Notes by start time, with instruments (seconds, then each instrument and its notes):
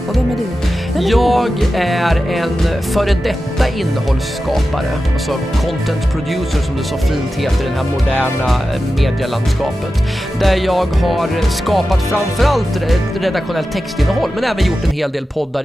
Already playing: picked electric bass C3, string section D3 F3 A3 C4, tine electric piano F3 C4 D4 E4 A4
0.00 clean electric guitar C4 F4 A4
0.13 picked electric bass D3, muted clean electric guitar stroke, kick, closed hi-hat
0.24 clean electric guitar C4 F4 A4
0.37 clean electric guitar C4 F4 B4, open hi-hat
0.49 picked electric bass D2, muted clean electric guitar stroke
0.63 picked electric bass F2, kick, snare, clap, closed hi-hat
0.76 muted clean electric guitar stroke
0.88 picked electric bass C#2, tine electric piano F3 C4 D4 A4, clean electric guitar C4 F4 A4, open hi-hat
1.00 clean electric guitar C4 F4 B4
1.11 picked electric bass D2, string section F3 B3 G4, tine electric piano G3 B3 F4 A4, clean electric guitar B3 F4 A4, kick, closed hi-hat
1.36 tine electric piano G3 B3 F4 G#4, muted clean electric guitar stroke, open hi-hat
1.43 tine electric piano A4
1.49 picked electric bass D3, clean electric guitar B3 F4 A4
1.61 muted clean electric guitar stroke, kick, snare, clap, closed hi-hat
1.86 picked electric bass B2, clean electric guitar B3 F4 A4, open hi-hat
1.99 clean electric guitar B3 F4 A4
2.10 picked electric bass D3, muted clean electric guitar stroke, kick, closed hi-hat
2.23 clean electric guitar B3 F4 A4
2.35 clean electric guitar B3 F4 B4, open hi-hat
2.48 picked electric bass D2, muted clean electric guitar stroke
2.60 picked electric bass F2, muted clean electric guitar stroke, kick, snare, clap, closed hi-hat
2.73 muted clean electric guitar stroke
2.84 picked electric bass B1, tine electric piano G3 B3 F4 A4, clean electric guitar B3 F4 A4, open hi-hat
2.98 clean electric guitar B3 F4 B4
3.09 picked electric bass C2, string section D3 C4 E4, tine electric piano E3 C4 D4 A4, clean electric guitar E4 A4 D5, kick, closed hi-hat
3.33 tine electric piano D3 C4 D4 A4, muted clean electric guitar stroke, open hi-hat
3.39 tine electric piano E3
3.46 picked electric bass C3, clean electric guitar E4 A4 D5
3.58 muted clean electric guitar stroke, kick, snare, clap, closed hi-hat
3.72 muted clean electric guitar stroke
3.83 picked electric bass A2, clean electric guitar E4 A4, open hi-hat
3.87 clean electric guitar D5
3.97 clean electric guitar E4 A4 D5
4.07 picked electric bass C3, muted clean electric guitar stroke, kick, closed hi-hat
4.20 clean electric guitar E4 A4 D5
4.33 clean electric guitar E4 A4 E5, open hi-hat
4.44 picked electric bass C2, muted clean electric guitar stroke
4.56 picked electric bass D2, muted clean electric guitar stroke, kick, snare, clap, closed hi-hat
4.70 muted clean electric guitar stroke
4.79 picked electric bass B1, tine electric piano E3 C4 D4 A4, clean electric guitar E4 A4 D5, open hi-hat
4.94 muted clean electric guitar stroke
5.04 picked electric bass C2, tine electric piano E3 C4 D4 A4, clean electric guitar E4 A4 D5, kick, closed hi-hat
5.29 tine electric piano E3 C4 D4 A4, muted clean electric guitar stroke, open hi-hat
5.42 picked electric bass C3, clean electric guitar E4 A4 D5
5.53 muted clean electric guitar stroke, kick, snare, clap, closed hi-hat
5.67 muted clean electric guitar stroke
5.78 picked electric bass A2, clean electric guitar E4 A4 D5, open hi-hat
5.91 clean electric guitar E4 A4 D5
6.03 picked electric bass C3, muted clean electric guitar stroke, kick, closed hi-hat
6.15 muted clean electric guitar stroke
6.27 clean electric guitar E4 A4 E5, open hi-hat
6.39 picked electric bass C2, clean electric guitar E4 A4 D5
6.51 picked electric bass D2, muted clean electric guitar stroke, kick, snare, clap, closed hi-hat
6.63 muted clean electric guitar stroke
6.75 picked electric bass F#1, tine electric piano E3 C4 D4 A4, clean electric guitar E4 A4 D5, open hi-hat
6.88 clean electric guitar E4 A4 E5
7.01 picked electric bass G1, string section D3 G3 B3 F4, tine electric piano F3 B3 D4 G4, clean electric guitar F4 B4 D5, kick, crash
7.25 string section A3 A4, muted clean electric guitar stroke, open hi-hat
7.37 picked electric bass G2, string section B3 B4, clean electric guitar F4 B4 D5, closed hi-hat
7.50 kick, snare, clap, closed hi-hat
7.62 string section C4 C5, clean electric guitar F4 B4 D5
7.75 picked electric bass F2, muted clean electric guitar stroke, open hi-hat
7.86 string section D4 D5, muted clean electric guitar stroke, closed hi-hat
7.99 picked electric bass G2, string section D4 D5, kick, closed hi-hat
8.12 muted clean electric guitar stroke
8.24 clean electric guitar F4 B4 D5, open hi-hat
8.36 picked electric bass G1, muted clean electric guitar stroke, closed hi-hat
8.48 picked electric bass A1, kick, snare, clap, closed hi-hat
8.63 muted clean electric guitar stroke
8.71 picked electric bass G#1, tine electric piano F3 B3 D4 E4, open hi-hat
8.86 muted clean electric guitar stroke, closed hi-hat
8.97 picked electric bass A1, tine electric piano E3 A3 D4 G4, string section A3 E4, clean electric guitar G4 A4 D5, kick, closed hi-hat
9.21 muted clean electric guitar stroke, open hi-hat
9.34 picked electric bass A2, clean electric guitar G4 A4 D5, closed hi-hat
9.45 muted clean electric guitar stroke, kick, snare, clap, closed hi-hat
9.59 clean electric guitar G4 A4 D5
9.70 picked electric bass G2, muted clean electric guitar stroke, open hi-hat
9.83 muted clean electric guitar stroke, closed hi-hat
9.94 picked electric bass A2, kick, closed hi-hat
10.07 muted clean electric guitar stroke
10.20 clean electric guitar G4 A4 D5, tine electric piano E5, open hi-hat
10.32 picked electric bass A1, muted clean electric guitar stroke, closed hi-hat
10.44 tine electric piano E4 B4 D5, muted clean electric guitar stroke, kick, snare, clap, closed hi-hat
10.57 picked electric bass C2, muted clean electric guitar stroke
10.68 tine electric piano E4 A4 B4, open hi-hat
10.81 picked electric bass D2, muted clean electric guitar stroke, closed hi-hat
10.93 picked electric bass G1, tine electric piano F3 A3 D4 G4, string section B3 F4, clean electric guitar F4 B4 D5, kick, closed hi-hat
11.00 tine electric piano B3
11.18 string section A3 A4, muted clean electric guitar stroke, open hi-hat
11.29 picked electric bass G2, string section B3 B4, clean electric guitar F4 B4 D5, closed hi-hat
11.42 muted clean electric guitar stroke, kick, snare, clap, closed hi-hat
11.53 string section C4 C5, clean electric guitar F4 B4 D5
11.66 picked electric bass F2, muted clean electric guitar stroke, open hi-hat
11.78 string section D4 D5, muted clean electric guitar stroke, closed hi-hat
11.91 picked electric bass G2, string section D4 D5, kick, closed hi-hat
12.05 muted clean electric guitar stroke
12.16 clean electric guitar F4 B4 D5, open hi-hat
12.28 picked electric bass G1, muted clean electric guitar stroke, closed hi-hat
12.40 picked electric bass A1, muted clean electric guitar stroke, kick, snare, clap, closed hi-hat
12.56 muted clean electric guitar stroke
12.64 picked electric bass G#1, tine electric piano F3 B3 D4 A4, open hi-hat
12.77 muted clean electric guitar stroke, closed hi-hat
12.88 picked electric bass A1, tine electric piano E3 A3 D4, string section A3 E4, clean electric guitar G4, kick, snare, crash
12.92 tine electric piano G4, clean electric guitar A4 D5
13.99 picked electric bass A1, clean electric guitar G4 A4 D5, kick, snare
14.60 picked electric bass A1, tine electric piano E3 A3 D4 A4, clean electric guitar G4 A4 D5, kick, snare, crash
14.85 picked electric bass C2, string section C3 E3 D4 E4 B4 E5, tine electric piano G3 C4 D4 E4 B4, clean electric guitar E4 B4 D5, kick, crash